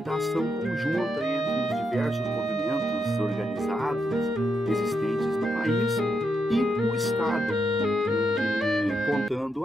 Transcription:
<<
  \new Staff \with { instrumentName = "Clarinet" } { \time 7/8 \key ees \major \tempo 4 = 113 aes'8 bes'8 c''8 d''8 ees''4 f''8 | ees''2. aes'8 | g'8 bes'8 g'8 aes'8 g'4 c''8 | bes'8 aes'8 g'8 aes'8 bes'4 c''8 |
bes'8 aes'8 bes'8 c''8 d''16. d''32 c''8 c''8 | }
  \new Staff \with { instrumentName = "Nylon-string guitar" } { \time 7/8 \key ees \major << { r8 <g bes ees' g'>8 r8 <g bes ees' g'>8 r8 <g bes ees' g'>8 <g bes ees' g'>8 | r8 <g bes ees' g'>8 r8 <g bes ees' g'>8 r8 <g bes ees' g'>8 <g bes ees' g'>8 | r8 <g bes ees' g'>8 r8 <g bes ees' g'>8 r8 <g bes ees' g'>8 <g bes ees' g'>8 | r8 <g bes ees' g'>8 r8 <g bes ees' g'>8 r8 <g bes ees' g'>8 <g bes ees' g'>8 |
r8 <aes c' ees' aes'>8 r8 <aes c' ees' aes'>8 r8 <aes c' ees' aes'>8 <aes c' ees' aes'>8 | } \\ { ees4 bes,4 ees4 r8 | bes,4 ees4 bes,4 r8 | ees4 bes,4 ees4 r8 | bes,4 ees4 bes,4 r8 |
aes,4 aes,4 aes,4 r8 | } >> }
>>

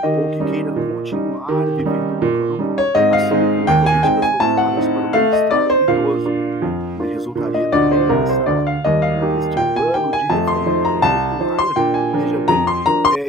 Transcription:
<<
  \new Staff \with { instrumentName = "Upright piano" } { \time 2/4 \key ees \major \tempo 4 = 82 ees''2~ | ees''4~ ees''16 r8 des''16 | ees''16 f''8. g''16 aes''16 g''16 aes''16 | a''16 ges''8. f''16 ees''16 d''16 c''16 |
f''2~ | f''16 ees''16 d''16 c''16 bes'16 c''16 d''16 f''16 | ees''16 f''8. g''16 aes''16 g''16 aes''16 | a''16 c'''8 bes''16 a''8. c'''16 |
g''16 aes''8. bes''16 c'''16 bes''16 c'''16 | }
  \new Staff \with { instrumentName = "Upright piano" } { \time 2/4 \key ees \major <ees g'>8 <g des' ees'>8 bes,8 <g des' ees'>8 | <ees g'>8 <g des' ees'>8 bes,8 <g des' ees'>8 | <aes, c'>8 <aes c' ees'>8 ees,8 <aes c' ees'>8 | <a, c'>8 <c' ees'>8 a8 <c' ees'>8 |
<bes, d'>8 <bes d' f'>8 f,8 <bes d' f'>8 | <bes, d'>8 <d, d>8 <c, c>8 <d, d>8 | <ees, g>8 <bes ees' g'>8 bes,8 <bes ees' g'>8 | <f, a>8 <f ees' c''>8 c,8 <f ees' c''>8 |
<bes, d'>8 <f d' bes'>8 f,8 <f d' bes'>8 | }
>>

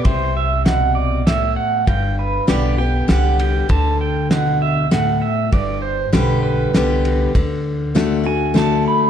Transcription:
<<
  \new Staff \with { instrumentName = "Pedal steel guitar" } { \time 3/4 \key g \major \tempo 4 = 99 c''8 e''8 fis''8 d''8 e''8 fis''8 | g''8 b'8 d''8 g''8 fis''8 g''8 | a''8 g''8 fis''8 e''8 fis''8 e''8 | d''8 c''8 b'8 b'4. |
r4. aes''8 a''8 b''8 | }
  \new Staff \with { instrumentName = "Steel-string acoustic guitar" } { \clef bass \time 3/4 \key g \major << { r2. | r4 <d g b g'>8 <b g'>8 <d g b g'>4 | r2. | r4 <d g b g'>4 <d g b g'>4 |
r4 <d a d' fis'>8 <d' fis'>8 <d a d' fis'>4 | } \\ { c4 b,4 a,4 | g,2 r4 | d4 b,4 a,4 | g,2 r4 |
r2. | } >> }
  \new Staff \with { instrumentName = "Upright bass" } { \clef bass \time 3/4 \key g \major c,2. | g,,4 b,,4 c,4 | d,2. | g,,4 b,,4 c,4 |
d,2. | }
  \new DrumStaff \with { instrumentName = "Drums" } \drummode { \time 3/4 <bd cymr>4 <cymr sn>4 <cymr sn>4 | <bd cymr>4 <cymr sn>4 <cymr sn>8 cymr8 | <bd cymr>4 <cymr sn>4 <cymr sn>4 | <bd cymr>4 <cymr sn>4 <cymr sn>8 cymr8 |
<bd cymr>4 <cymr sn>4 <cymr sn>4 | }
>>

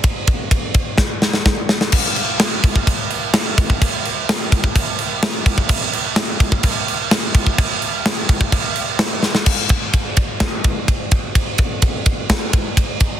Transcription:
\new DrumStaff \with { instrumentName = "Drums" } \drummode { \time 4/4 \tempo 4 = 127 <bd cymr>8 <bd cymr>8 <bd cymr>8 <bd cymr>8 <bd sn>8 sn16 sn16 <bd sn>8 sn16 sn16 | <cymc bd>8 cymc8 <cymc sn>8 <cymc bd>16 bd16 <cymc bd>8 cymc8 <cymc sn>8 <cymc bd>16 bd16 | <cymc bd>8 cymc8 <cymc sn>8 <cymc bd>16 bd16 <cymc bd>8 cymc8 <cymc sn>8 <cymc bd>16 bd16 | <cymc bd>8 cymc8 <cymc sn>8 <cymc bd>16 bd16 <cymc bd>8 cymc8 <cymc sn>8 <cymc bd>16 bd16 |
<cymc bd>8 cymc8 <cymc sn>8 <cymc bd>16 bd16 <cymc bd>8 cymc8 <cymc sn>8 sn16 sn16 | <cymc bd>8 <bd cymr>8 <bd cymr>8 <bd cymr>8 <bd cymr sn>8 <bd cymr>8 <bd cymr>8 <bd cymr>8 | <bd cymr>8 <bd cymr>8 <bd cymr>8 <bd cymr>8 <bd cymr sn>8 <bd cymr>8 <bd cymr>8 <bd cymr>8 | }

